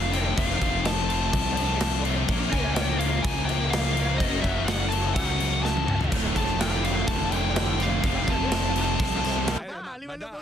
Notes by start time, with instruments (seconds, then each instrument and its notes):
Already playing: fingered electric bass F1, distorted electric guitar D2 A2 D3 A3 F4, lead electric guitar F5
0.12 distorted electric guitar D2 A2 D3 A3 F4, lead electric guitar G5, crash
0.16 distorted electric guitar D2
0.37 fingered electric bass F1, distorted electric guitar F2 C3 F3 A3 C4 F4, lead electric guitar F5, kick, crash
0.62 fingered electric bass F1, distorted electric guitar F2 C3 F3, kick, crash
0.85 distorted electric guitar F2 C3 F3, lead electric guitar A5, snare, crash
1.09 distorted electric guitar F2 C3 F3, lead electric guitar A5, crash
1.33 fingered electric bass C2, distorted electric guitar F2 C3 F3, kick, crash
1.57 distorted electric guitar F2 C3 F3, crash
1.80 distorted electric guitar F2 C3 F3, snare, crash
2.04 distorted electric guitar F2 C3 F3 A3 C4 F4, crash
2.08 distorted electric guitar F2
2.27 fingered electric bass A#1, distorted electric guitar A#2 F3 A#3 C#4 F4 A#4, kick, crash
2.52 fingered electric bass C#2, distorted electric guitar A#2 F3 A#3, lead electric guitar G#5, kick, crash
2.74 distorted electric guitar A#2 F3 A#3, lead electric guitar G5, snare, crash
2.99 distorted electric guitar A#2 F3 A#3, lead electric guitar F5, crash
3.22 fingered electric bass C#2, distorted electric guitar A#2 F3 A#3, lead electric guitar G#5, kick, crash
3.45 distorted electric guitar A#2 F3 A#3, lead electric guitar G5, crash
3.70 distorted electric guitar A#2 F3 A#3, lead electric guitar F5, snare, crash
3.93 distorted electric guitar A#2 F3 A#3 C#4 F4 A#4, lead electric guitar F5, crash
3.98 distorted electric guitar A#2 F3
4.17 fingered electric bass F#1, distorted electric guitar F#2 C#3 F#3 A3 C#4 F#4, lead electric guitar D#5, kick, crash
4.41 fingered electric bass F#1, distorted electric guitar F#2 C#3 F#3, lead electric guitar E5, kick, crash
4.65 distorted electric guitar F#2 C#3, lead electric guitar F#5, snare, crash
4.69 distorted electric guitar F#3
4.89 distorted electric guitar F#2 C#3 F#3, lead electric guitar A5, crash
5.14 fingered electric bass C#2, distorted electric guitar F#2 C#3 F#3, lead electric guitar F#5, kick, crash
5.39 distorted electric guitar F#2 C#3 F#3, crash
5.63 distorted electric guitar F#2 C#3 F#3, lead electric guitar A5, snare
5.77 high tom
5.87 distorted electric guitar F#2 C#3 F#3 A3 C#4 F#4, mid tom
6.01 floor tom
6.10 fingered electric bass D1, distorted electric guitar D2 A2 D3 A3 F4, kick, splash, crash
6.35 fingered electric bass F1, distorted electric guitar D2 A2 D3, lead electric guitar A5, kick, crash
6.60 distorted electric guitar D2 A2 D3, lead electric guitar G5, snare, crash
6.84 distorted electric guitar D2 A2 D3, lead electric guitar F5, crash
7.07 fingered electric bass F1, distorted electric guitar D2 A2 D3, lead electric guitar A5, kick, crash
7.30 distorted electric guitar D2 A2 D3, lead electric guitar G5, crash
7.55 distorted electric guitar D2 A2 D3, snare, crash
7.78 distorted electric guitar D2 A2 D3 A3 F4, crash
7.83 lead electric guitar F5
8.02 fingered electric bass F1, distorted electric guitar F2 C3 F3 A3 C4, kick, crash
8.06 distorted electric guitar F4, lead electric guitar F5
8.27 fingered electric bass F1, distorted electric guitar F2 C3 F3, lead electric guitar A5, kick, crash
8.51 distorted electric guitar F2 C3 F3, snare, crash
8.75 distorted electric guitar F2 C3 F3, crash
8.99 fingered electric bass C2, distorted electric guitar F2 C3 F3, kick, crash
9.23 distorted electric guitar F2 C3 F3, crash
9.47 distorted electric guitar F2 C3 F3, snare, crash